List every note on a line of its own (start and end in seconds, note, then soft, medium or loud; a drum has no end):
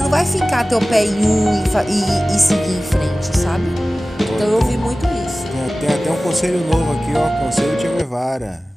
0.00 1.19 F#1 loud
0.00 0.35 F#3 medium
0.00 3.31 F#3 medium
0.00 0.36 A#3 medium
0.00 0.37 D#4 medium
0.00 0.38 F4 medium
0.36 0.59 F#3 medium
0.36 0.59 A#3 medium
0.36 0.58 D#4 medium
0.36 1.21 D#4 medium
0.36 0.57 F4 medium
0.36 ride medium
0.41 1.45 F#5 loud
0.58 0.78 A#3 soft
0.58 0.79 D#4 soft
0.58 0.79 F4 soft
0.79 1.01 F#3 medium
0.79 1.01 A#3 medium
0.79 1.01 D#4 medium
0.79 1.02 F4 medium
0.79 2.46 A#4 medium
0.79 snare loud
0.79 ride medium
1.02 1.44 A#3 medium
1.02 1.43 D#4 medium
1.23 1.83 F1 medium
1.23 2.06 D#4 medium
1.23 ride medium
1.44 1.86 A#3 soft
1.44 1.85 D#4 soft
1.44 2.00 F#5 medium
1.65 3.31 F#4 medium
1.65 kick medium
1.65 ride medium
1.85 2.06 A#3 soft
1.85 2.07 D#4 soft
1.85 2.07 F4 medium
2.02 2.28 F#3 medium
2.02 2.08 F#5 medium
2.07 2.88 F#1 medium
2.07 2.29 A#3 medium
2.07 2.91 D#4 medium
2.07 2.27 D#4 medium
2.07 2.26 F4 medium
2.07 2.52 F5 medium
2.07 ride medium
2.27 2.49 A#3 soft
2.27 2.49 D#4 soft
2.27 2.49 F4 medium
2.49 2.90 F#3 medium
2.49 2.91 A#3 medium
2.49 2.92 D#4 medium
2.49 2.93 F4 medium
2.49 3.32 A#4 medium
2.49 2.61 D#5 medium
2.49 snare loud
2.49 ride medium
2.91 3.32 F#1 medium
2.91 3.34 F#3 medium
2.91 3.35 A#3 medium
2.91 3.33 D#4 medium
2.91 3.35 D#4 medium
2.91 3.34 F4 medium
2.91 4.58 C5 medium
2.91 kick medium
2.91 ride medium
3.34 4.57 F1 loud
3.34 3.76 F2 medium
3.34 3.77 C3 medium
3.34 3.75 F3 medium
3.34 6.69 F3 medium
3.34 3.76 A3 medium
3.34 3.77 C4 medium
3.34 3.77 F4 medium
3.34 kick loud
3.34 ride medium
3.76 3.98 F3 medium
3.76 3.98 A3 medium
3.76 4.59 C4 medium
3.76 3.97 C4 medium
3.76 3.96 F4 medium
3.76 ride medium
3.98 4.18 F3 soft
3.98 4.18 A3 soft
3.98 4.19 C4 medium
3.98 4.19 F4 medium
3.98 ride soft
4.18 4.40 F2 medium
4.18 4.40 C3 medium
4.18 4.40 F3 medium
4.18 4.40 A3 medium
4.18 4.40 C4 medium
4.18 4.40 F4 loud
4.18 5.84 A4 medium
4.18 snare loud
4.18 ride medium
4.41 4.84 F3 soft
4.41 4.84 A3 medium
4.41 4.83 C4 medium
4.41 4.82 F4 medium
4.61 6.69 C2 medium
4.61 6.26 C4 medium
4.61 4.81 A5 medium
4.61 kick medium
4.61 ride medium
4.82 5.26 F3 soft
4.82 5.25 A3 medium
4.82 5.24 C4 soft
4.82 5.23 F4 medium
4.82 5.02 A5 medium
5.04 6.69 F4 medium
5.04 5.24 F5 medium
5.04 kick medium
5.04 ride medium
5.24 5.44 F3 soft
5.24 5.45 A3 medium
5.24 5.46 C4 medium
5.24 5.46 F4 medium
5.24 5.65 F5 medium
5.24 ride soft
5.46 6.70 C3 medium
5.46 5.67 F3 medium
5.46 5.67 A3 medium
5.46 5.67 C4 medium
5.46 5.65 F4 medium
5.46 ride medium
5.67 5.88 F3 soft
5.67 5.88 A3 soft
5.67 5.88 C4 medium
5.67 5.88 F4 medium
5.67 5.87 D#5 medium
5.67 snare soft
5.88 6.31 F2 medium
5.88 6.31 C3 medium
5.88 6.29 F3 medium
5.88 6.30 A3 medium
5.88 6.31 C4 medium
5.88 6.31 F4 medium
5.88 6.71 A4 medium
5.88 6.08 C5 medium
5.88 snare loud
5.88 ride medium
6.10 6.69 C#5 medium
6.30 6.51 F3 medium
6.30 6.52 A3 medium
6.30 6.52 C4 medium
6.30 6.51 F4 medium
6.30 6.72 C5 medium
6.30 ride medium
6.52 6.72 F3 soft
6.52 6.73 A3 soft
6.52 6.73 C4 soft
6.52 6.73 F4 soft
6.72 7.95 A#1 loud
6.72 7.15 A#2 medium
6.72 7.13 F3 medium
6.72 7.14 G#3 medium
6.72 7.55 A#3 medium
6.72 7.15 C#4 medium
6.72 7.16 F4 medium
6.72 7.16 G#5 loud
6.72 kick loud
6.72 ride medium
7.15 7.36 F3 medium
7.15 7.36 G#3 medium
7.15 7.36 C#4 medium
7.15 7.97 F4 medium
7.15 7.34 F4 medium
7.15 7.59 F5 medium
7.15 ride medium
7.35 7.56 G#3 soft
7.35 7.57 C#4 soft
7.35 7.57 F4 medium
7.56 7.78 A#2 medium
7.56 7.78 F3 medium
7.56 7.78 G#3 medium
7.56 8.02 A#3 medium
7.56 7.79 C#4 medium
7.56 7.77 F4 medium
7.56 8.02 C#5 medium
7.56 snare loud
7.56 ride medium
7.78 8.02 G#3 soft
7.78 8.02 C#4 soft
7.78 8.02 F4 medium
7.98 8.02 F4 medium